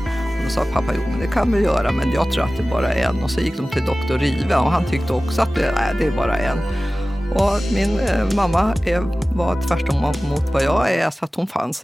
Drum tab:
CC |--------|--------|--------|--------|
HH |--------|--------|--------|--------|
SD |--------|--------|--------|--------|
BD |--------|--------|--------|--------|

CC |x-------|--------|
HH |x-xxxxx-|x-xxxxx-|
SD |----o---|----o---|
BD |o----oo-|o--o-o--|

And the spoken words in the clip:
Och då sa pappa, jo men det kan vi göra, men jag tror att det bara är en. Och så gick de till doktor Rive och han tyckte också att det, nej, det är bara en. Och min eh, mamma är, var tvärtom mot vad jag är, så att hon fanns